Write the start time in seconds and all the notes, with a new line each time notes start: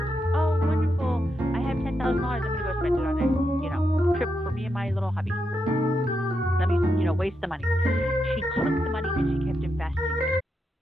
Already playing: C2
0.07 A4
0.22 F2
0.61 D#3 A3 D4
1.00 F2 E3 A3 C4
1.13 E2
1.26 C2
1.39 C2 F3 A#3 C#4
1.63 E3 A3 C4
1.77 A1
2.02 E3 A3 C4 F4
2.17 C2 G4
2.42 A4
2.56 A#1 G#4
2.81 F4
2.95 C#2 D#4
3.20 D#3 A#3 C4 C#4 G4
3.34 D#2 C#4
3.59 D4
3.72 F2 D#4
3.99 F4
4.11 D#2 G4
4.50 A#2
4.88 G2
5.28 G#2 G#4
5.54 A4
5.66 C3 A#3 D#4 G4
6.04 A#2 G4
6.31 F#4
6.43 F2
6.69 F4
6.82 F#2 F3 A3 D#4 F#4
7.21 D2
7.60 F2 A#4
7.85 A#3 D4 A4 C5
7.98 C2
8.38 D2 A#4
8.63 D#3 C#4 F4 G4 A4
8.77 D#2
9.04 G4
9.15 C2 D#3 C#4 F4 G4
9.55 C#2
9.93 D#2 A#4
10.21 C5
10.33 F2